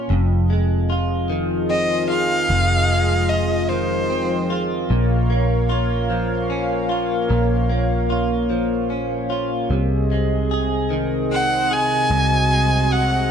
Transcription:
Already playing: C#4 F4
0.10 F1 F2 F3 F4 G#4 D#5
0.50 G#3
0.90 F4
1.30 D#3
1.70 C4 D#5
2.09 F4 F5
2.50 F1 F2
2.90 G#3
3.29 F4 D#5
3.69 D#3 C5
4.10 C4
4.50 F4
4.89 A#1 A#2 A#3 A#4 C#5 F5
5.30 A#3
5.69 F4
6.10 F3
6.50 C#4
6.89 F4
7.30 A#1 A#2
7.70 A#3
8.10 F4
8.50 F3
8.90 C#4
9.30 F4
9.70 C2 C3 C4 G#4 D#5
10.12 G#3
10.51 G#4
10.90 D#3
11.31 C4 F#5
11.71 G#4 G#5
12.10 C2 C3 F#4
12.51 G#3
12.91 G#4 F#5

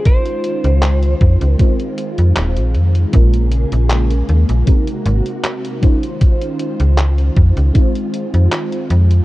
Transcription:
Already playing: D#3 G#3 C#4 D#4 F4 C5
0.06 C5, kick, closed hi-hat
0.26 closed hi-hat
0.44 closed hi-hat
0.64 C#2, closed hi-hat
0.83 clap, closed hi-hat
1.03 closed hi-hat
1.21 F2, kick, closed hi-hat
1.41 C#2, closed hi-hat
1.53 A#4
1.58 G#3 C4 D#4 F4 C5, kick, closed hi-hat
1.80 closed hi-hat
1.98 closed hi-hat
2.18 F2, closed hi-hat
2.36 D#1, clap, closed hi-hat
2.57 A#1, closed hi-hat
2.75 F2, closed hi-hat
2.95 closed hi-hat
3.12 A#1 C#3 G#3 A#3 C#4 F4 G#4 A#4, kick, closed hi-hat
3.34 closed hi-hat
3.51 closed hi-hat
3.72 A#1, closed hi-hat
3.90 clap, closed hi-hat
4.10 closed hi-hat
4.29 D#2, closed hi-hat
4.49 A#1, closed hi-hat
4.66 C3 G#3 C4 D#4 F#4 A#4, kick, closed hi-hat
4.87 closed hi-hat
5.06 G#1, closed hi-hat
5.26 closed hi-hat
5.44 clap, closed hi-hat
5.65 closed hi-hat
5.81 D#3 G#3 C#4 D#4 F4 C5, kick, closed hi-hat
6.03 closed hi-hat
6.21 kick, closed hi-hat
6.41 closed hi-hat
6.59 closed hi-hat
6.80 C#2, closed hi-hat
6.98 clap, closed hi-hat
7.18 closed hi-hat
7.36 F2, kick, closed hi-hat
7.57 C#2, closed hi-hat
7.73 D#3 G#3 C4 D#4 F4 C5, kick, closed hi-hat
7.95 closed hi-hat
8.14 closed hi-hat
8.34 F2, closed hi-hat
8.52 clap, closed hi-hat
8.72 closed hi-hat
8.90 F2, closed hi-hat
9.11 closed hi-hat

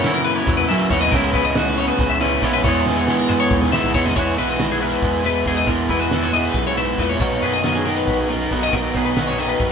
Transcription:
Already playing: F#2 C#3 E3 F#3 A#3 B3 C#4 E4 C#5
0.04 E4, snare, closed hi-hat
0.14 A#4
0.25 B4, closed hi-hat
0.36 C#5
0.47 E2 F#3, kick, closed hi-hat
0.57 B4
0.68 F#2 C#3 E3 F#3 A#3 C#4 E4 E5, closed hi-hat
0.90 D#2 F#2 C#3 E3 A#3 B3 E4 C#5, kick, closed hi-hat
1.01 D#5
1.12 C#2 C#3 E3 G#3 B3 C#4 E4 A#4, kick, crash
1.16 E4
1.33 B3 B4, kick, snare, closed hi-hat
1.45 D#5
1.55 F#4, snare, closed hi-hat
1.66 B4
1.77 B3 C#5, closed hi-hat
1.88 B4
1.99 C#2 E3, kick, snare, closed hi-hat
2.10 E5
2.21 C#3 G#3 C#4 E4 B4, snare, closed hi-hat
2.42 B1 C#3 G#3 B3 C#4 E4 C#5, kick, closed hi-hat
2.54 B4
2.64 E2 E3 G#3 B3 E4 C#5, kick, closed hi-hat
2.68 G#4
2.86 E2 G#3 B4, snare
2.96 C#5
3.08 G#4, snare
3.18 A#4
3.29 G#3 B4, mid tom
3.40 C#5
3.51 D#2 E3, kick, mid tom
3.61 B4, snare
3.72 E3 G#3 B3 D#4 E4 E5, snare
3.84 floor tom
3.94 E2 E3 G#3 B3 E4 C#5, kick
4.06 D#5, snare
4.15 E2 E3 G#3 B3 E4 F#4 C#5, kick, closed hi-hat
4.37 B1 G#3 B3 E4 F#4 B4, closed hi-hat
4.50 D#5
4.59 E3 G#3 B3 E4, snare, closed hi-hat
4.72 G#4
4.81 E3 G#3 B3 E4 A#4, closed hi-hat
4.93 B4
5.02 E2 G#3, kick, snare, closed hi-hat
5.15 G#4
5.24 B2 G#3 B3 E4 B4, closed hi-hat
5.46 E2 E3 G#3 B3 D#4 E4 G#4, kick, closed hi-hat
5.57 D#5
5.66 E2 E3 G#3 B3 E4 A#4, kick, closed hi-hat
5.89 E2 G#3 B3 E4 B4, kick, closed hi-hat
5.99 F#4 B4
6.11 E3 G#3 B3 E4, snare, closed hi-hat
6.23 C#5
6.32 E3 G#3 B3 E4 D#5, snare, closed hi-hat
6.44 B4
6.54 B1 F#2, kick, snare, closed hi-hat
6.67 C#5
6.76 G#2 G#3 B3 E4 E5, closed hi-hat
6.98 E2 A#2 E3 G#3 B3 E4 B4, kick, closed hi-hat
7.09 C#5
7.20 B1 B2 D#3 F#3 A#3 B3 D#4 C#5, kick, closed hi-hat
7.42 F#2 F#3 B3 D#4 G#4 B4, closed hi-hat
7.53 D#5
7.64 D#3 F#3 B3 C#4 D#4, snare, closed hi-hat
7.76 G#4
7.86 D#3 F#3 B3 D#4 A#4, closed hi-hat
7.97 B4
8.08 B1, kick, closed hi-hat
8.19 G#4
8.29 F#2 F#3 B3 D#4 A#4, closed hi-hat
8.51 B1 B2 D#3 F#3 B3 D#4 F#4, kick, closed hi-hat
8.63 C#4 D#5
8.73 B1 B2 D#3 F#3 B3 D#4 A#4, kick, closed hi-hat
8.95 B1 F#3 B3 D#4 G#4 B4, kick, closed hi-hat
9.05 B4
9.16 D#3 F#3 B3 D#4, snare, closed hi-hat
9.27 C#4 C#5
9.38 D#3 F#3 B3 D#4 D#5, closed hi-hat
9.49 B4
9.60 F#2, kick, closed hi-hat

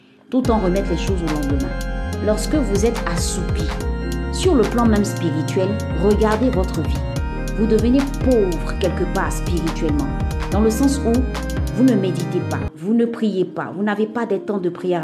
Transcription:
0.43 F1 F3 G3 G#3 C4 G#4 F5 G5 G#5 C6, kick, closed hi-hat
0.65 C4 C5
0.74 F3 G3 G#3 C4, closed hi-hat
0.87 C2 A#3 A#4
0.97 F1
1.07 F1 G#3 G#4, kick, closed hi-hat
1.29 C4 C5, clap, closed hi-hat
1.36 G1, closed hi-hat
1.43 closed hi-hat
1.49 F1 C#4 C#5, kick
1.60 closed hi-hat
1.71 C4 C5
1.81 closed hi-hat
2.02 F2
2.11 F3 G3 G#3 C4 G#4, closed hi-hat
2.28 F1
2.34 C4 C5
2.43 F3 G3 G#3 C4, closed hi-hat
2.54 F1 A#3 A#4
2.75 F1 G#3 G#4, kick, closed hi-hat
2.84 F3 G3 G#3 C4, closed hi-hat
2.96 C4 C5, clap, closed hi-hat
3.16 F1 F3 G#3 C4 G#4, kick, cross-stick
3.28 closed hi-hat
3.38 F1
3.49 F1, kick
3.60 F1 C4 C5, kick, closed hi-hat
3.70 clap
3.78 A#1 C#3 F3 A#3 C4 A#4 F5 A#5, kick, closed hi-hat
4.01 C4 C5
4.10 C#3 F3 A#3 C4, closed hi-hat
4.22 C#2 A#3 A#4
4.33 A#1
4.43 G#1 G#3 G#4, kick, closed hi-hat
4.64 C4 C5, clap, closed hi-hat
4.71 closed hi-hat
4.78 closed hi-hat
4.85 A#2 C#4 C#5, kick
4.96 closed hi-hat
5.06 C4 C5
5.17 closed hi-hat
5.47 C#3 F3 A#3 C4 A#4, closed hi-hat
5.69 F2 C#4 C#5
5.78 C#3 F3 A#3 C4, closed hi-hat
5.90 A#1 C4 C5
6.11 A#1 A#3 A#4, kick, closed hi-hat
6.20 C#3 F3 A#3 C4, closed hi-hat
6.32 F2 C#4 C#5, clap, closed hi-hat
6.43 A#1, cross-stick
6.51 A#1 C#3 F3 A#3 C4 A#4, kick, cross-stick
6.64 closed hi-hat
6.74 F2, closed hi-hat
6.85 A#1, kick
6.95 A#2 C#4 C#5, kick, closed hi-hat
7.14 D#1 D#3 G3 A#3 D#4 A#4 D#5 G5 D#6, kick, closed hi-hat
7.37 C4 C5
7.45 D#3 G3 A#3 D#4, closed hi-hat
7.58 A#1 A#3 A#4
7.68 D#1
7.79 D#1 G#3 G#4, kick, closed hi-hat
8.00 A#3 A#4, clap, closed hi-hat
8.07 F1, closed hi-hat
8.14 closed hi-hat
8.21 D#1 C4 C5, kick
8.31 closed hi-hat
8.42 A#3 A#4
8.52 closed hi-hat
8.73 D#2
8.82 D#3 G3 A#3 D#4 G4, closed hi-hat
9.00 D#1
9.05 C4 C5
9.14 D#3 G3 A#3 D#4, closed hi-hat
9.26 D#1 A#3 A#4
9.46 D#1 G3 G4, kick, closed hi-hat
9.55 D#3 G3 A#3 D#4, closed hi-hat
9.68 A#3 A#4, clap, closed hi-hat
9.87 D#1 D#3 G3 A#3 D#4 G4, kick, cross-stick
9.99 closed hi-hat
10.10 D#1
10.20 D#1, kick
10.30 D#1 A#3 A#4, kick, closed hi-hat
10.41 clap
10.50 C2 D#3 G3 C4 D#4 G4 C5, kick, closed hi-hat
10.73 C4 C5
10.82 D#3 G3 C4 D#4, closed hi-hat
10.94 D#2 A#3 A#4
11.04 C2
11.14 A#1 G#3 G#4, kick, closed hi-hat
11.35 C4 C5, clap, closed hi-hat
11.43 closed hi-hat
11.50 closed hi-hat
11.56 C3 C#4 C#5, kick
11.67 closed hi-hat
11.77 C4 C5
11.88 closed hi-hat
12.18 D#3 G3 C4 D#4 G4, closed hi-hat
12.40 G2 A#3 A#4
12.49 D#3 G3 C4 D#4, closed hi-hat
12.61 C2 G#3 G#4

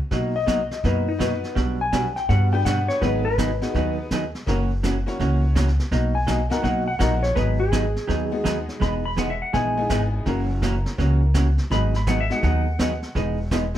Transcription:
0.11 B1 B2 F#3 A#3 D#4 F#4, brush sweep, kick, snare
0.36 D#5
0.47 B2 F#3 A#3 D#4 F#4, kick, snare, hi-hat pedal
0.71 snare
0.84 F#2 B2 F#3 A#3 D#4 F#4 B4, brush sweep, kick, snare
1.08 D#4
1.18 B2 F#3 A#3 B3 D#4 F#4 B4, kick, snare, hi-hat pedal
1.44 snare
1.55 B1 B2 G3 B3 D4 F#4, brush sweep, kick, snare
1.81 G#5
1.92 B2 G3 B3 D4 F#4, kick, snare, hi-hat pedal
2.16 G5, snare
2.29 G2 B2 G3 B3 D4 F#4 F#5, brush sweep, kick, snare
2.52 B3 D4 F#4 G4 B4 G5
2.65 B2 G3 B3 D4 F#4 F#5, kick, snare, hi-hat pedal
2.88 C#5, snare
3.01 G#1 D#3 F#3 B3 D#4 F#4 G#4 B4, brush sweep, kick, snare
3.25 B4
3.38 D#3 F#3 B3 D#4 G#4, kick, snare, hi-hat pedal
3.62 B3 D#4 F#4 G#4 B4, snare
3.75 D#2 D#3 F#3 B3 D#4 G#4, brush sweep, kick, snare
4.11 D#3 F#3 B3 D#4 G#4, kick, snare, hi-hat pedal
4.35 snare
4.46 F#1 C#3 E3 A#3 C#4 E4 F#4 A#4, brush sweep, kick, snare
4.83 C#3 E3 A#3 C#4 F#4, kick, snare, hi-hat pedal
5.06 A#3 C#4 E4 F#4 C#5, snare
5.19 C#2 C#3 E3 A#3 C#4 F#4, brush sweep, kick, snare
5.55 C#3 E3 A#3 C#4 F#4, kick, snare, hi-hat pedal
5.68 snare
5.79 snare
5.91 B1 B2 F#3 A#3 D#4 F#4, brush sweep, kick, snare
6.15 G#5
6.27 B2 F#3 A#3 D#4 F#4, kick, snare, hi-hat pedal
6.50 A#3 B3 D#4 F#4 A#4 F#5, snare
6.63 B1 B2 F#3 A#3 D#4 F#4 F#5, brush sweep, kick, snare
6.88 F#5
6.99 A#1 B2 F#3 A#3 B3 D#4 F#4 A#4 F#5, kick, snare, hi-hat pedal
7.23 C#5, snare
7.35 G#1 D#3 F#3 B3 D#4 G#4 B4, brush sweep, kick, snare
7.60 G#4
7.72 D#3 F#3 B3 D#4 G#4, kick, snare, hi-hat pedal
7.96 snare
8.07 D#2 D#3 F#3 B3 D#4 G#4, brush sweep, kick, snare
8.32 G#3 B3 D#4 F#4 G#4
8.44 D#3 F#3 B3 D#4 G#4, kick, snare, hi-hat pedal
8.69 snare
8.80 E1 E3 G#3 B3 D#4 G#4 B5, brush sweep, kick, snare
9.05 B5
9.17 E3 G#3 B3 D#4 G#4 F#5, kick, snare, hi-hat pedal
9.30 E5
9.42 F#5
9.53 A#1 E3 G#3 B3 D#4 G#4 G#5, brush sweep, kick, snare
9.77 G#3 B3 D#4 E4 G#4
9.90 G#1 E3 G#3 B3 D#4 G#4, kick, snare, hi-hat pedal
10.26 F#1 C#3 E3 A#3 C#4 E4 F#4 A#4, brush sweep, kick, snare
10.62 C#3 E3 A#3 C#4 F#4, kick, snare, hi-hat pedal
10.86 snare
10.98 C#2 C#3 E3 A#3 C#4 F#4, brush sweep, kick, snare
11.34 C#3 E3 A#3 C#4 F#4, kick, snare, hi-hat pedal
11.58 snare
11.70 G#1 D#3 F#3 B3 D#4 G#4 B5, brush sweep, kick, snare
11.94 B5, snare
12.07 D#3 F#3 B3 D#4 G#4 F#5, kick, snare, hi-hat pedal
12.21 E5
12.30 G#3 B3 D#4 F#4 G#4 F#5, snare
12.43 D#2 D#3 F#3 B3 D#4 G#4 F#5, brush sweep, kick, snare
12.79 D#3 F#3 B3 D#4 G#4, kick, snare, hi-hat pedal
13.02 snare
13.15 E1 E3 G#3 B3 D#4 G#4, brush sweep, kick, snare
13.51 E3 G#3 B3 D#4 G#4, kick, snare, hi-hat pedal
13.74 G#3, snare

